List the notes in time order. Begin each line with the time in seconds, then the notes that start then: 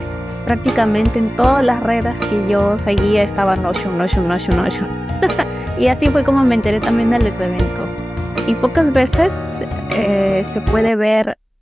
Already playing: A#1 A#2 F3 A#3 D4 F4 A#4 F5 A#5 D6
0.27 F3 A#3 D4 F4
0.47 G#1 A#3 D4 F4, floor tom
0.66 A#2 F3 A#3 D4 F4 G#4, cross-stick
1.05 A#1 F3 A#3 D4 F4, kick
1.24 A#3 D4 F4
1.43 F3 A#3 D4 F4 A#4, kick, floor tom
1.62 A#3 D4 F4
1.83 A#1
2.01 A#3 D4 F4, floor tom
2.20 A#2 F3 A#3 D4 F4 A#4, cross-stick
2.59 A#1 F3 A#3 D4 F4, floor tom
2.79 floor tom
2.97 B1 B2 D#3 A#3 B3 D#4 G#4 A#4 G#5, kick, floor tom
3.35 D#3 A#3 D#4 G#4
3.54 A#1 A#3 D#4 G#4, floor tom
3.73 B2 D#3 A#3 B3 D#4 G#4 A#4, cross-stick
4.12 B1 D#3 A#3 D#4 G#4 G#5, kick
4.31 A#3 D#4 G#4
4.50 D#3 A#3 B3 D#4 G#4 A#4 F#5, kick, floor tom
4.69 A#3 D#4 G#4
4.90 B1
5.08 A#3 D#4 G#4 F5, floor tom
5.27 B2 D#3 A#3 B3 D#4 G#4 A#4 D5, cross-stick
5.65 G#1 D#3 A#3 D#4 G#4 D#5, floor tom
5.87 floor tom
6.04 A#1 A#2 F3 A#3 D4 F4 A#4 F5 D6, kick, floor tom
6.43 F3 A#3 D4 F4
6.62 G#1 A#3 D4 F4, floor tom
6.82 A#2 F3 A#3 D4 F4 G#4, cross-stick
7.20 A#1 F3 A#3 D4 F4, kick
7.40 A#3 D4 F4
7.58 F3 A#3 D4 F4 A#4, kick, floor tom
7.78 A#3 D4 F4
7.98 A#1
8.17 A#3 D4 F4, floor tom
8.35 A#2 F3 A#3 D4 F4 A#4, cross-stick
8.74 D2 F3 A#3 D4 F4, floor tom
8.95 floor tom
9.13 D#2 A#2 D#3 A#3 C#4 D#4 F#4 C#5 F#5 D#6, kick, floor tom
9.51 D#3 A#3 C#4 F#4
9.70 C#2 A#3 C#4 F#4, floor tom
9.89 D#3 A#3 C#4 D#4 F#4 C#5, cross-stick
10.28 D#2 D#3 A#3 C#4 F#4
10.47 A#3 C#4 F#4
10.66 D#3 A#3 C#4 D#4 F#4 G#4, kick, floor tom
10.85 F#4